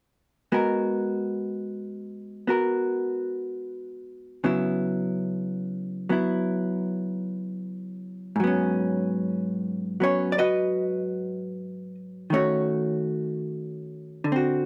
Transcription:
0.52 G#3 B3 F#4 A#4
2.47 B3 F#4 A#4
4.44 C#3 F#3 B3 E4
6.09 F#3 B3 E4
8.36 G#2
8.40 F#3 B3
8.47 C#4
10.00 F#3 B3 C#4 C#5
10.32 D5
10.38 F#4 B4 D#5
12.30 D#3 A3 C#4 C#5
12.35 F#4
14.24 D3
14.32 C4 F#4

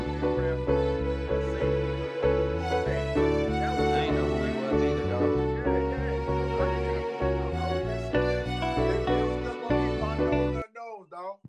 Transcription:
Already playing: F#3 B3 D4 F#4 A4 B4
0.06 D2
0.22 D4 F#4 B4
0.37 C2 B4
0.67 C#2 C#3 C#4 E4 A4 B4
1.00 C#2 B4
1.29 C#2 C#4 A4 B4
1.60 C#2 C#4 A4 B4
2.22 C#2 C#4 A4 B4
2.55 E2 F#5
2.70 C#4 A4 B4
2.86 C#2 E5
3.15 D2 A2 A3 D4 F#4 A4 D5
3.48 D2 F#5
3.77 D2 D4 F#4 A4
4.08 D2 D4 F#4 A4
4.13 E5
4.71 D2 D4 F#4 A4 D5
5.04 F#2 B4
5.20 D4 F#4 A4
5.35 C2 A4
5.65 C#2 C#3 A#3 C#4 F#4 A#4
5.97 C#2
6.27 C#2 C#4 F#4 A#4
6.59 C#2 C#4 F#4 C#5
7.20 C#2 C#4 F#4 C#5
7.52 E2 F#5
7.69 C#4 F#4 C#5
7.83 A#1 E5
8.13 B1 B3 D4 F#4 B4 D5
8.46 B1 F#5
8.62 E4
8.76 B1 D4 F#4 A4 E5
9.07 B1 D4 F#4 B4 D5
9.41 B4
9.70 B1 D4 F#4 A4 D5
10.01 D2
10.18 D4 F#4 B4
10.32 C2 D4 B4

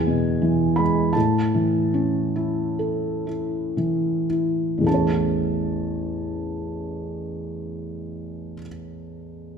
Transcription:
Already playing: E2 G#5
0.07 B2
0.42 E3
0.76 G#3 B5
1.13 A2 A5
1.55 E3
1.94 C#4
2.36 E4
2.79 A4
3.27 E4
3.77 E3
4.30 E4
4.78 A1 E2
4.84 A3 C#4 A5
4.91 E4 C#5

